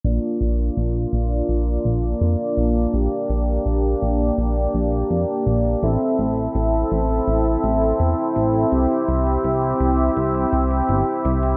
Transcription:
0.04 analog synth bass A#1, supersaw synth A#3 D4 F4 D5, closed hi-hat
0.41 analog synth bass A#1, closed hi-hat
0.59 closed hi-hat
0.77 analog synth bass A#1, closed hi-hat
1.13 analog synth bass A#1, closed hi-hat
1.31 closed hi-hat
1.49 analog synth bass A#1, closed hi-hat
1.67 closed hi-hat
1.85 analog synth bass A#1, closed hi-hat
2.03 closed hi-hat
2.21 analog synth bass F2, closed hi-hat
2.57 analog synth bass A#1, closed hi-hat
2.76 closed hi-hat
2.93 analog synth bass A#1, supersaw synth G4, closed hi-hat
3.30 analog synth bass A#1, closed hi-hat
3.48 closed hi-hat
3.66 analog synth bass A#1, closed hi-hat
4.02 analog synth bass A#1, closed hi-hat
4.20 closed hi-hat
4.38 analog synth bass A#1, closed hi-hat
4.56 closed hi-hat
4.74 analog synth bass A#1, closed hi-hat
4.92 closed hi-hat
5.10 analog synth bass F2, closed hi-hat
5.46 analog synth bass A#1, closed hi-hat
5.65 closed hi-hat
5.83 analog synth bass A1, supersaw synth C4 E4 A4 E5, closed hi-hat
6.19 analog synth bass A1, closed hi-hat
6.37 closed hi-hat
6.55 analog synth bass A1, closed hi-hat
6.91 analog synth bass A1, closed hi-hat
7.09 closed hi-hat
7.27 analog synth bass A1, closed hi-hat
7.46 closed hi-hat
7.64 analog synth bass A1, closed hi-hat
7.82 closed hi-hat
8.00 analog synth bass E2, closed hi-hat
8.36 analog synth bass A1, closed hi-hat
8.54 closed hi-hat
8.72 analog synth bass C2, supersaw synth G4 E5, closed hi-hat
9.08 analog synth bass C2, closed hi-hat
9.26 closed hi-hat
9.44 analog synth bass C2, closed hi-hat
9.80 analog synth bass C2, closed hi-hat
9.99 closed hi-hat
10.17 analog synth bass C2, closed hi-hat
10.35 closed hi-hat
10.53 analog synth bass C2, closed hi-hat
10.71 closed hi-hat
10.89 analog synth bass G1, closed hi-hat
11.25 analog synth bass C2, closed hi-hat
11.43 closed hi-hat

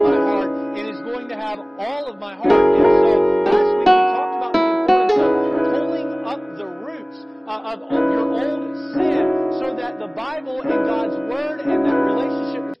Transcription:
Already playing: upright piano C#3 C#4 D#4 E4 G#4, nylon-string guitar G#4
0.06 upright piano C#3 C#4 D#4
0.10 upright piano E4 B4
2.44 upright piano F#3 C#4 E4
2.49 upright piano G#4 A#4, nylon-string guitar G#4
2.78 upright piano F#3 C#4 E4
2.83 upright piano G#4 A#4
3.46 nylon-string guitar G4
3.52 nylon-string guitar G#4
3.86 nylon-string guitar F#4
4.54 nylon-string guitar E4
4.88 nylon-string guitar F#4
5.09 nylon-string guitar G#4
5.16 upright piano C#3 C#4 D#4
5.20 upright piano E4 B4
5.51 upright piano C#3 C#4 D#4
5.56 upright piano E4 B4
7.90 upright piano C#3 C#4 D#4
7.94 upright piano E4 B4
8.93 upright piano C#3 C#4 D#4
8.98 upright piano E4 F#4
9.14 upright piano C#3 C#4 D#4
9.18 upright piano E4 F#4
10.64 upright piano C#3 C#4 D#4
10.69 upright piano E4 B4
11.65 upright piano C#3 C#4 D#4
11.69 upright piano E4 F#4
11.86 upright piano C#3 C#4 D#4
11.90 upright piano E4 B4

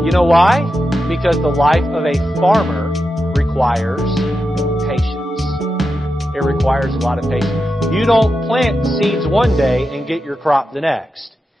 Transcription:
Already playing: fm electric piano E3 B3 D4 A4, ambient pad D6
0.11 fretless electric bass E2, ambient pad A4 E5, kick, closed hi-hat, cabasa
0.52 fretless electric bass A2, closed hi-hat, cabasa
0.73 fretless electric bass B1, fm electric piano E3 B3 D4 A4, cabasa
0.92 snare, closed hi-hat, cabasa
1.32 fm electric piano E3 B3 D4 A4, closed hi-hat, cabasa
1.55 cabasa
1.73 fm electric piano E3 B3 D4 A4, kick, closed hi-hat, cabasa
2.14 fretless electric bass E2, kick, closed hi-hat, cabasa
2.34 fm electric piano E3 B3 D4 A4, muted fretless electric bass stroke, cabasa
2.55 fretless electric bass E2, snare, closed hi-hat, cabasa
2.95 closed hi-hat, cabasa
3.17 fretless electric bass E2, cabasa
3.35 fretless electric bass D2, ambient pad A4 F#5 D6, kick, closed hi-hat, cabasa
3.76 fretless electric bass F#2, closed hi-hat, cabasa
3.97 fretless electric bass A1, fm electric piano F#3 C#4 D4 A4, snare, cabasa
4.17 snare, closed hi-hat, cabasa
4.55 fm electric piano F#3 C#4 D4 A4, closed hi-hat, cabasa
4.80 cabasa
4.98 kick, closed hi-hat, cabasa
5.38 fretless electric bass D2, closed hi-hat, cabasa
5.59 fm electric piano F#3 C#4 D4 A4, cabasa
5.80 fretless electric bass D2, snare, closed hi-hat, cabasa
6.20 closed hi-hat, cabasa
6.40 fretless electric bass D2, fm electric piano E3 B3 C#4 G#4, cabasa
6.60 fretless electric bass C#2, ambient pad B4 E5 C#6, kick, closed hi-hat, cabasa
6.82 snare, closed hi-hat
7.01 fretless electric bass E2, closed hi-hat, cabasa
7.21 fretless electric bass G#1, fm electric piano E3 B3 C#4 G#4, cabasa
7.41 snare, closed hi-hat, cabasa
7.80 fm electric piano E3 B3 C#4 G#4, closed hi-hat, cabasa
8.04 cabasa
8.21 fm electric piano E3 B3 C#4 G#4, kick, closed hi-hat, cabasa
8.62 fretless electric bass C#2, kick, closed hi-hat, cabasa
8.82 fm electric piano E3 B3 C#4 G#4, cabasa
9.03 snare, closed hi-hat, cabasa
9.25 fretless electric bass C#2
9.42 fretless electric bass B1, fm electric piano F#3 B3 D4, kick, crash
9.46 fm electric piano A4

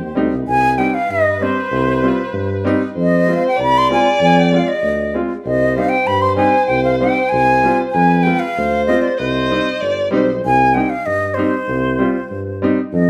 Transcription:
Already playing: violin G4, flute C5
0.01 tuba D#2
0.15 tuba D2, upright piano G3 C4 D#4
0.32 tuba C2
0.46 tuba C2, violin B4, flute G#5
0.78 upright piano G3 C4 D#4, flute G5
0.89 flute G5
0.94 flute F5
1.09 tuba G2, flute D#5
1.41 upright piano G3 C4 D4, flute C5
1.71 tuba C2
2.03 upright piano G3 C4 F4
2.33 tuba G2
2.65 upright piano G3 C4 D#4
2.95 tuba F2, violin C5
3.01 flute D#5
3.26 upright piano G#3 C4 F4
3.34 flute F5
3.48 flute G5
3.56 tuba C2, violin D5
3.62 flute B5
3.78 flute C6
3.89 upright piano G#3 C4 F4, flute G#5
4.20 tuba F2, flute G#5
4.39 flute G5
4.52 upright piano G#3 C4 F4, flute F5
4.68 flute D#5
4.82 tuba D2
5.14 upright piano G#3 C4 F4
5.45 tuba C2, violin C5, flute D#5
5.76 upright piano G3 C4 D#4, flute F5
5.89 flute G5
6.07 tuba G2, flute B5
6.22 flute C6
6.36 upright piano G3 C4 D#4, flute G#5
6.67 tuba C2, flute G5
6.84 flute F5
7.00 upright piano G3 C4 D#4, flute G5
7.29 tuba C2, flute G#5
7.63 upright piano G3 C4 F4
7.91 tuba F2, violin B4, flute G#5
8.23 upright piano G#3 C4, flute G5
8.27 upright piano F4
8.39 flute F5
8.56 tuba D2, violin C5
8.87 upright piano G#3 C4 F4, flute D#5
9.02 flute D5
9.17 tuba C2, flute C5, violin D#5
9.50 upright piano G3 C4 D#4
9.80 tuba G1, violin D5
10.11 tuba B1, upright piano G3 C4 D#4, violin C5
10.44 tuba C2, flute G#5
10.74 upright piano G3 C4 D#4, flute G5
10.90 flute F5
11.06 tuba G2, flute D#5
11.34 upright piano G3 C4, flute C5
11.39 upright piano D#4
11.68 tuba C2
11.99 upright piano G3 C4 F4
12.30 tuba G2
12.62 upright piano G3 C4 D#4
12.93 tuba F2, flute D#5

